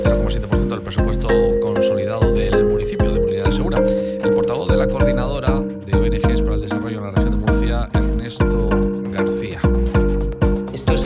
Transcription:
0.05 0.40 G1 loud
0.05 0.27 G3 loud
0.05 0.27 D4 medium
0.05 0.27 F4 medium
0.05 0.27 A#4 loud
0.05 0.50 D5 loud
0.52 0.63 G1 loud
0.52 0.73 G3 medium
0.52 0.73 D4 medium
0.52 0.73 F4 medium
0.52 0.74 A#4 medium
0.98 1.56 F1 loud
0.98 1.20 G#3 medium
0.98 1.20 C4 medium
0.98 1.20 F4 medium
0.98 1.20 C5 medium
1.29 1.72 G#3 medium
1.29 1.72 C4 medium
1.29 1.72 F4 medium
1.29 1.43 A#4 loud
1.29 1.72 C5 loud
1.76 1.97 G#3 medium
1.76 1.97 C4 medium
1.76 1.97 F4 medium
1.76 1.97 C5 medium
1.76 1.89 C5 medium
2.21 2.54 F1 loud
2.21 2.43 G#3 medium
2.21 2.43 C4 medium
2.21 2.44 F4 medium
2.21 2.36 A#4 medium
2.21 2.44 C5 medium
2.52 2.87 D#1 medium
2.52 2.74 G#3 loud
2.52 2.74 C4 medium
2.52 2.74 F4 medium
2.52 2.97 G#4 loud
2.52 2.75 C5 loud
2.99 3.23 F1 loud
2.99 3.21 G#3 medium
2.99 3.21 C4 medium
2.99 3.21 F4 medium
2.99 3.21 C5 medium
3.15 3.59 A#4 medium
3.45 3.91 D#1 loud
3.45 3.74 G3 loud
3.45 3.74 D4 medium
3.45 3.74 D#4 medium
3.45 3.74 A#4 loud
3.76 4.19 G3 medium
3.76 4.19 D4 medium
3.76 4.20 D#4 medium
3.76 4.20 A#4 loud
3.76 3.90 C5 loud
4.23 4.44 G3 medium
4.23 4.44 D4 medium
4.23 4.45 D#4 medium
4.23 4.45 A#4 medium
4.23 4.36 A#4 medium
4.69 4.92 D1 medium
4.69 4.91 G3 medium
4.69 4.91 D4 medium
4.69 4.91 D#4 medium
4.69 4.91 A#4 medium
4.69 4.83 C5 medium
5.00 5.35 D#1 loud
5.00 5.22 G3 loud
5.00 5.22 D4 medium
5.00 5.22 D#4 medium
5.00 5.22 A#4 loud
5.00 5.45 D5 medium
5.47 5.58 D1 medium
5.47 5.68 G3 medium
5.47 5.68 D4 medium
5.47 5.68 D#4 medium
5.47 5.68 A#4 medium
5.93 6.16 G1 loud
5.93 6.15 G3 medium
5.93 6.15 D4 medium
5.93 6.15 D#4 medium
5.93 6.15 A#4 medium
5.93 6.07 A#4 medium
6.24 6.58 G#1 loud
6.24 6.67 G#3 medium
6.24 6.67 A#3 medium
6.24 6.67 D#4 medium
6.24 6.67 A#4 loud
6.71 6.92 G#3 medium
6.71 6.92 A#3 medium
6.71 6.92 D#4 medium
6.71 6.92 A#4 medium
7.16 7.39 G1 medium
7.16 7.38 G#3 medium
7.16 7.38 A#3 medium
7.16 7.38 D#4 medium
7.16 7.39 A#4 medium
7.47 7.82 G#1 loud
7.47 7.69 G#3 loud
7.47 7.69 A#3 medium
7.47 7.69 D#4 medium
7.47 7.70 A#4 loud
7.94 8.17 G#1 loud
7.94 8.15 G#3 medium
7.94 8.16 A#3 medium
7.94 8.16 D#4 medium
7.94 8.16 A#4 medium
8.40 8.86 G1 loud
8.40 8.69 G3 loud
8.40 8.69 D4 medium
8.40 8.69 F4 medium
8.40 8.69 A#4 loud
8.71 9.14 G3 loud
8.71 9.14 D4 medium
8.71 9.15 F4 medium
8.71 9.15 A#4 loud
9.18 9.39 G3 medium
9.18 9.39 D4 medium
9.18 9.39 F4 medium
9.18 9.39 A#4 medium
9.64 9.87 A#1 medium
9.64 9.86 G3 medium
9.64 9.86 D4 medium
9.64 9.86 F4 medium
9.64 9.86 A#4 medium
9.94 10.30 G1 loud
9.94 10.17 G3 loud
9.94 10.17 D4 medium
9.94 10.17 F4 medium
9.94 10.17 A#4 loud
10.42 10.53 G1 medium
10.42 10.63 G3 medium
10.42 10.63 D4 medium
10.42 10.63 F4 medium
10.42 10.63 A#4 medium
10.87 11.04 F1 loud
10.87 11.04 G#3 medium
10.87 11.04 C4 medium
10.87 11.04 F4 medium
10.87 11.04 C5 medium

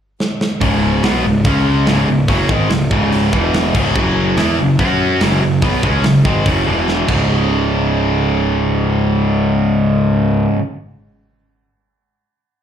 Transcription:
0.20 snare medium
0.41 snare medium
0.61 1.00 C#1 medium
0.61 1.03 C#2 loud
0.61 1.03 G#2 loud
0.61 1.03 C#3 loud
0.61 kick loud
0.61 open hi-hat medium
1.03 1.23 B1 medium
1.03 1.24 B2 medium
1.03 1.24 F#3 loud
1.03 1.24 B3 medium
1.03 snare loud
1.03 open hi-hat medium
1.24 1.44 C#1 medium
1.24 1.41 C#2 medium
1.24 1.41 G#2 medium
1.45 1.84 C#2 loud
1.45 1.87 C#3 medium
1.45 1.87 G#3 loud
1.45 1.87 C#4 loud
1.45 kick loud
1.45 open hi-hat medium
1.87 2.07 C#1 loud
1.87 2.07 C#2 loud
1.87 2.07 G#2 loud
1.87 2.08 C#3 loud
1.87 snare loud
1.87 open hi-hat medium
2.08 2.27 C#1 medium
2.08 2.25 C#2 medium
2.08 2.25 G#2 medium
2.28 2.48 F#1 loud
2.28 2.49 F#2 loud
2.28 2.49 C#3 loud
2.28 2.49 F#3 loud
2.28 kick loud
2.28 open hi-hat medium
2.49 2.69 G#1 medium
2.49 2.69 G#2 medium
2.49 2.70 D#3 medium
2.49 2.70 G#3 medium
2.49 kick loud
2.70 2.90 C#1 medium
2.70 2.87 C#2 medium
2.70 2.87 G#2 medium
2.70 snare loud
2.70 open hi-hat medium
2.91 3.30 C#1 medium
2.91 3.32 C#2 medium
2.91 3.32 G#2 medium
2.91 3.33 C#3 medium
2.91 kick loud
3.12 open hi-hat medium
3.33 3.72 E1 medium
3.33 3.74 E2 loud
3.33 3.74 B2 loud
3.33 3.74 E3 loud
3.33 kick loud
3.54 snare loud
3.54 open hi-hat medium
3.74 3.94 C#1 loud
3.74 3.95 C#2 medium
3.74 3.95 G#2 medium
3.74 3.95 C#3 loud
3.74 kick loud
3.74 crash loud
3.96 4.35 F#1 medium
3.96 4.37 F#2 loud
3.96 4.36 C#3 loud
3.96 4.37 F#3 loud
3.96 kick loud
4.37 4.57 E2 loud
4.37 4.57 E3 medium
4.37 4.58 B3 loud
4.37 4.58 E4 loud
4.37 snare loud
4.37 open hi-hat medium
4.59 4.78 F#1 medium
4.59 4.76 F#2 medium
4.59 4.76 C#3 medium
4.79 5.18 F#2 loud
4.79 5.20 F#3 loud
4.79 5.21 C#4 loud
4.79 5.21 F#4 loud
4.79 kick loud
4.79 open hi-hat medium
5.20 5.41 F#1 loud
5.20 5.41 F#2 medium
5.20 5.41 C#3 medium
5.20 5.42 F#3 loud
5.20 snare loud
5.20 open hi-hat medium
5.42 5.61 F#1 medium
5.42 5.59 F#2 medium
5.42 5.59 C#3 medium
5.62 5.82 B1 medium
5.62 5.82 B2 medium
5.62 5.83 F#3 loud
5.62 5.83 B3 loud
5.62 kick loud
5.62 open hi-hat medium
5.83 6.03 C#2 loud
5.83 6.04 C#3 medium
5.83 6.04 G#3 loud
5.83 6.04 C#4 loud
5.83 kick loud
6.04 6.24 F#1 medium
6.04 6.21 F#2 medium
6.04 6.22 C#3 medium
6.04 snare loud
6.04 open hi-hat medium
6.25 6.45 G#1 medium
6.25 6.45 G#2 medium
6.25 6.46 D#3 medium
6.25 6.46 G#3 loud
6.25 kick loud
6.46 6.65 F#1 loud
6.46 6.66 F#2 loud
6.46 6.66 C#3 loud
6.46 6.67 F#3 loud
6.46 kick loud
6.46 open hi-hat medium
6.66 7.06 E1 loud
6.66 7.07 E2 loud
6.66 7.08 B2 loud
6.66 7.08 E3 loud
6.88 snare medium
7.07 10.45 C#1 loud
7.07 10.57 C#2 medium
7.07 10.59 G#2 medium
7.07 10.61 C#3 loud
7.07 kick medium
7.07 crash medium

